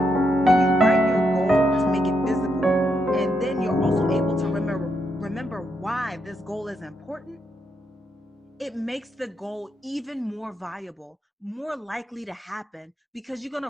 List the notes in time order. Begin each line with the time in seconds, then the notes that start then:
Already playing: C#2 F#3 A4
0.15 C#4
0.47 F#3 F#5
0.81 A3 E5
1.15 F#3
1.49 C#2 D#5
1.86 F#3
2.24 C4
2.63 F#3 C#5
3.07 G#3 C5
3.58 F#3
3.71 C#2
3.77 G#2
3.84 E3
3.90 G#3
3.96 C#4
4.03 E4
4.09 C#5